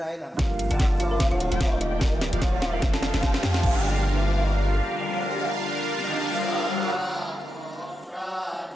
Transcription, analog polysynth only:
0.39 0.68 G3 medium
0.39 0.68 D4 medium
0.39 0.68 F4 medium
0.39 0.68 A#4 medium
0.39 0.68 F5 loud
0.71 1.18 G3 medium
0.71 1.18 D4 medium
0.71 1.18 F4 medium
0.71 1.18 A#4 medium
0.71 1.18 A5 loud
1.20 1.29 A3 loud
1.20 1.29 D4 medium
1.20 1.29 F4 medium
1.20 1.29 C5 medium
1.20 1.29 D5 loud
1.31 1.49 A3 medium
1.31 1.49 D4 medium
1.31 1.49 F4 medium
1.31 1.49 C5 medium
1.31 1.49 F5 medium
1.52 1.79 A3 loud
1.52 1.79 D4 medium
1.52 1.79 F4 medium
1.52 1.79 C5 medium
1.52 1.79 G5 loud
1.81 2.30 A#3 medium
1.81 2.30 D#4 medium
1.81 2.30 G4 medium
1.81 2.30 D5 medium
1.81 2.30 G5 medium
2.33 2.80 A#3 medium
2.33 2.80 D#4 medium
2.33 2.80 G4 medium
2.33 2.80 D5 medium
2.33 2.80 F5 loud
2.82 3.11 A3 medium
2.82 3.11 D#4 medium
2.82 3.11 F4 medium
2.82 3.11 C5 medium
2.82 3.11 F5 loud
3.14 3.41 A3 medium
3.14 3.41 D#4 medium
3.14 3.41 F4 medium
3.14 3.41 C5 medium
3.14 3.41 F5 medium
3.43 3.61 A3 medium
3.43 3.61 D#4 medium
3.43 3.61 F4 medium
3.43 3.61 C5 medium
3.43 3.61 G5 loud
3.63 6.90 G3 medium
3.63 6.90 D4 medium
3.63 6.90 F4 medium
3.63 6.90 A#4 medium
3.63 6.90 F5 loud

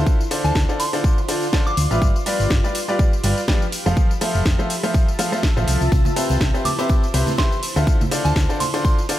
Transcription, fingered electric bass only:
0.44 0.51 D2 medium
0.55 0.64 D2 medium
1.77 1.86 D2 medium
1.91 1.97 A1 loud
2.40 2.46 G1 medium
2.50 2.59 G1 medium
3.24 3.32 G1 medium
3.86 3.93 F1 medium
4.35 4.41 F1 medium
4.46 4.54 F1 medium
5.57 5.63 A1 loud
5.68 5.76 C2 loud
5.81 5.88 C2 medium
5.92 6.00 C2 loud
6.30 6.36 C2 medium
6.41 6.49 C2 medium
7.14 7.22 C2 medium
7.76 7.83 D2 medium
8.25 8.32 D2 medium
8.36 8.44 D2 medium

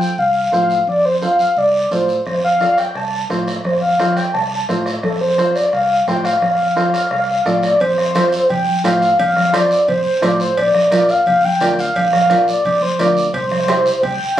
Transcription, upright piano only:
0.52 0.77 F4 medium
0.52 0.77 A4 medium
0.52 0.77 C5 medium
1.22 1.46 F4 medium
1.22 1.47 A4 medium
1.22 1.47 C5 medium
1.91 2.16 F4 medium
1.91 2.16 A4 medium
1.91 2.16 D5 medium
2.60 2.85 F4 medium
2.60 2.85 A4 medium
2.60 2.85 D5 medium
3.30 3.54 F4 medium
3.30 3.54 A4 medium
3.30 3.55 C5 medium
3.99 4.24 F4 medium
3.99 4.24 A4 medium
3.99 4.24 C5 medium
4.69 4.93 F4 medium
4.69 4.93 A4 medium
4.69 4.93 C5 medium
5.38 5.62 F4 medium
5.38 5.63 A4 medium
5.38 5.63 C5 medium
6.08 6.32 F4 medium
6.08 6.32 A4 medium
6.08 6.32 C5 medium
6.76 7.01 F4 medium
6.76 7.01 A4 medium
6.76 7.01 C5 medium
7.45 7.70 F4 medium
7.45 7.70 A4 medium
7.45 7.70 D5 medium
8.15 8.39 F4 medium
8.15 8.39 A4 medium
8.15 8.40 C5 medium
8.84 9.09 F4 medium
8.84 9.09 A4 medium
8.84 9.09 C5 medium
9.53 9.77 F4 medium
9.53 9.78 A4 medium
9.53 9.78 C5 medium
10.22 10.46 F4 medium
10.22 10.47 A4 medium
10.22 10.47 C5 medium
10.91 11.16 F4 medium
10.91 11.16 A#4 medium
10.91 11.16 D5 medium
11.61 11.85 F4 medium
11.61 11.85 A#4 medium
11.61 11.86 D5 medium
12.30 12.54 F4 medium
12.30 12.55 A#4 medium
12.30 12.55 D5 medium
12.99 13.23 F4 medium
12.99 13.24 A#4 medium
12.99 13.24 D5 medium
13.68 13.93 E4 medium
13.68 13.93 G4 medium
13.68 13.93 C5 medium

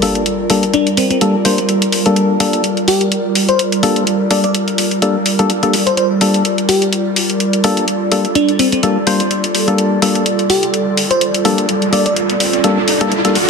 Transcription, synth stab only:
0.02 0.24 G3 loud
0.02 0.24 A#3 medium
0.02 0.24 D4 medium
0.02 0.24 A4 loud
0.50 0.64 G3 medium
0.50 0.64 A#3 medium
0.50 0.64 D4 medium
0.50 0.64 A4 medium
1.21 1.36 G3 medium
1.21 1.36 A#3 medium
1.21 1.36 D4 medium
1.21 1.36 A4 medium
1.45 1.60 G3 medium
1.45 1.59 A#3 medium
1.45 1.60 D4 medium
1.45 1.60 C5 medium
2.06 2.38 G3 medium
2.06 2.38 A#3 medium
2.06 2.38 D4 medium
2.06 2.38 A4 medium
2.40 2.62 G3 medium
2.40 2.62 A#3 medium
2.40 2.62 D4 medium
2.40 2.62 A4 medium
3.83 4.05 G3 loud
3.83 4.05 A#3 medium
3.83 4.05 D4 medium
3.83 4.05 A4 loud
4.31 4.45 G3 medium
4.31 4.45 A#3 medium
4.31 4.45 D4 medium
4.31 4.45 A4 medium
5.02 5.17 G3 medium
5.02 5.17 A#3 medium
5.02 5.17 D4 medium
5.02 5.17 A4 medium
5.39 5.51 G3 medium
5.39 5.51 A#3 medium
5.39 5.51 D4 medium
5.39 5.51 A4 loud
5.63 5.75 G3 medium
5.63 5.75 A#3 medium
5.63 5.75 D4 medium
5.63 5.75 A4 medium
6.21 6.43 G3 medium
6.21 6.43 A#3 medium
6.21 6.43 D4 medium
6.21 6.43 A4 medium
7.64 7.86 G3 medium
7.64 7.86 A#3 medium
7.64 7.86 D4 medium
7.64 7.86 A4 loud
8.12 8.26 G3 medium
8.12 8.26 A#3 medium
8.12 8.26 D4 medium
8.12 8.26 A4 medium
8.83 8.98 G3 medium
8.83 8.98 A#3 medium
8.83 8.98 D4 medium
8.83 8.98 A4 medium
9.07 9.21 G3 medium
9.07 9.21 A#3 medium
9.07 9.21 D4 medium
9.07 9.21 C5 medium
9.68 10.00 G3 medium
9.68 10.00 A#3 medium
9.68 10.00 D4 medium
9.68 10.00 A4 medium
10.02 10.24 G3 medium
10.02 10.24 A#3 medium
10.02 10.24 D4 medium
10.02 10.24 A4 medium
11.45 11.67 G3 loud
11.45 11.67 A#3 medium
11.45 11.67 D4 medium
11.45 11.67 A4 loud
11.93 12.07 G3 medium
11.93 12.07 A#3 medium
11.93 12.07 D4 medium
11.93 12.07 A4 medium
12.64 12.79 G3 medium
12.64 12.79 A#3 medium
12.64 12.79 D4 medium
12.64 12.79 A4 medium
13.01 13.13 G3 medium
13.01 13.13 A#3 medium
13.01 13.13 D4 medium
13.01 13.13 A4 loud
13.25 13.37 G3 medium
13.25 13.37 A#3 medium
13.25 13.37 D4 medium
13.25 13.37 A4 loud

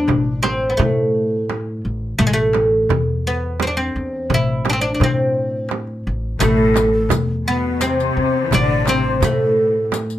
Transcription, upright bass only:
0.08 0.74 A1 medium
0.79 1.80 A2 loud
1.85 2.17 A1 medium
2.19 2.85 A1 medium
2.90 3.91 E2 medium
3.96 4.28 E2 medium
4.30 4.96 A1 medium
5.01 6.02 A2 medium
6.07 6.39 A1 medium
6.41 7.08 A1 medium
7.11 8.13 E2 medium
8.17 8.49 E2 medium
8.53 9.19 A1 medium
9.22 10.18 A2 medium

